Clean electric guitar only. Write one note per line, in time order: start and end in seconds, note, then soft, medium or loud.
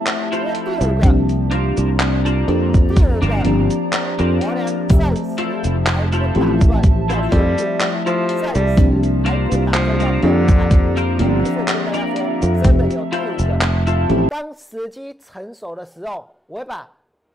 0.32 0.92 E4 medium
0.32 0.92 F4 medium
0.32 0.92 A4 medium
0.32 0.92 C5 loud
1.51 1.88 D4 loud
1.51 1.89 F4 medium
1.51 1.89 A#4 loud
1.51 1.89 C5 loud
2.25 2.74 D4 medium
2.25 2.74 F4 medium
2.25 2.74 A#4 medium
2.25 2.75 C5 medium
3.22 3.71 D4 loud
3.22 3.71 F4 medium
3.22 3.71 A#4 loud
3.22 3.71 C5 loud
4.19 4.79 D4 medium
4.19 4.79 F4 medium
4.19 4.79 A#4 medium
4.19 4.79 C5 medium
5.38 5.76 E4 loud
5.38 5.76 F4 loud
5.38 5.76 A4 medium
5.38 5.76 C5 loud
6.13 6.61 E4 medium
6.13 6.62 F4 medium
6.13 6.62 A4 medium
6.13 6.62 C5 medium
7.09 7.58 E4 loud
7.09 7.58 F4 loud
7.09 7.58 A4 medium
7.09 7.59 C5 loud
8.06 8.66 E4 medium
8.06 8.66 F4 medium
8.06 8.66 A4 medium
8.06 8.67 C5 medium
9.25 9.63 D4 loud
9.25 9.63 F4 loud
9.25 9.63 A#4 medium
9.25 9.63 C5 loud
10.00 10.48 D4 medium
10.00 10.49 F4 medium
10.00 10.49 A#4 medium
10.00 10.49 C5 loud
10.97 11.45 D4 loud
10.97 11.45 F4 medium
10.97 11.46 A#4 loud
10.97 11.46 C5 loud
11.93 12.53 D4 medium
11.93 12.53 F4 medium
11.93 12.54 A#4 medium
11.93 12.54 D5 loud
13.12 13.50 E4 loud
13.12 13.50 F4 medium
13.12 13.50 A4 loud
13.12 13.50 C5 loud
13.87 14.29 E4 medium
13.87 14.29 F4 medium
13.87 14.29 A4 medium
13.87 14.29 C5 medium